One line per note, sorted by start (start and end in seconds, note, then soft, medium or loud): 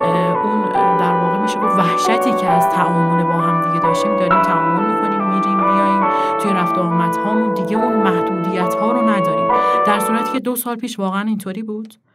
0.00 0.73 B1 medium
0.00 0.13 F#3 soft
0.00 0.35 B3 soft
0.00 0.56 D4 soft
0.00 0.73 A4 medium
0.00 2.54 B4 medium
0.00 0.37 C#5 medium
0.00 2.05 F#5 medium
0.00 0.76 A5 medium
0.00 2.54 B5 medium
0.13 0.48 F#3 soft
0.35 0.69 B3 soft
0.35 0.77 B4 medium
0.56 0.90 D4 soft
0.75 1.11 F#2 soft
0.75 2.03 G4 medium
0.75 1.64 B4 medium
0.75 2.07 G5 medium
0.98 1.33 F#3 soft
1.20 1.55 B3 soft
1.41 1.77 D4 soft
1.63 1.99 B3 soft
1.63 2.09 D5 medium
1.85 2.21 F#3 medium
2.05 2.42 B3 soft
2.05 2.47 F#4 medium
2.05 2.50 C#5 medium
2.05 2.50 F#5 medium
2.29 2.51 D4 medium
2.48 4.28 G2 medium
2.48 3.81 G4 medium
2.48 3.41 B4 medium
2.48 3.81 E5 medium
2.48 3.84 G5 medium
2.72 3.08 E3 soft
2.94 3.30 B3 soft
3.15 3.52 D4 soft
3.38 3.76 E4 medium
3.38 3.88 D5 medium
3.61 4.00 D4 soft
3.84 4.24 E4 soft
3.84 4.29 B4 medium
3.84 4.35 C#5 medium
3.84 4.30 B5 medium
4.09 4.46 D4 soft
4.31 5.99 G2 medium
4.31 4.79 B4 medium
4.31 5.57 E5 medium
4.31 5.57 B5 medium
4.31 5.60 E6 loud
4.55 4.90 E3 soft
4.77 5.11 B3 soft
4.77 5.21 A4 medium
4.98 5.32 D4 soft
5.19 5.53 E4 soft
5.19 5.64 G4 medium
5.40 5.74 D4 soft
5.59 5.95 E4 soft
5.59 6.05 B4 medium
5.59 6.00 D5 medium
5.59 6.02 D6 medium
5.82 6.04 D4 soft
6.01 7.73 G2 medium
6.01 6.48 A4 medium
6.01 7.30 C#5 medium
6.01 7.30 A5 medium
6.01 7.34 C#6 medium
6.24 6.60 E3 soft
6.46 6.82 A3 soft
6.46 6.77 G4 medium
6.69 7.04 E4 soft
6.90 7.26 A3 soft
6.90 7.49 B4 medium
7.13 7.48 E4 soft
7.33 7.69 A3 soft
7.33 7.74 B4 medium
7.33 7.76 B5 medium
7.56 7.90 E4 soft
7.75 9.47 G2 medium
7.75 9.46 A4 medium
7.75 8.63 A4 medium
7.75 9.46 E5 medium
7.75 9.50 A5 medium
7.99 8.33 E3 soft
8.20 8.55 A3 soft
8.42 8.77 E4 soft
8.62 8.99 A3 soft
8.62 9.50 C#5 medium
8.86 9.20 E4 soft
9.07 9.42 A3 soft
9.29 9.51 E4 soft
9.49 10.38 F#2 soft
9.49 10.38 B4 medium
9.49 9.97 D5 medium
9.49 10.38 F#5 medium
9.49 10.38 B5 medium
9.73 10.09 F#3 soft
9.96 10.32 A3 soft
9.96 10.38 A4 medium
10.18 10.38 D4 soft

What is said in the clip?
اون در واقع میشه گفت وحشتی که از تعامل با هم دیگه داشتیم داریم تعامل می‌کنیم میریم میاییم توی رفت و آمد هامون دیگه اون محدودیت ها رو نداریم. در صورتی که دو سال پیش واقعا اینطوری بود؟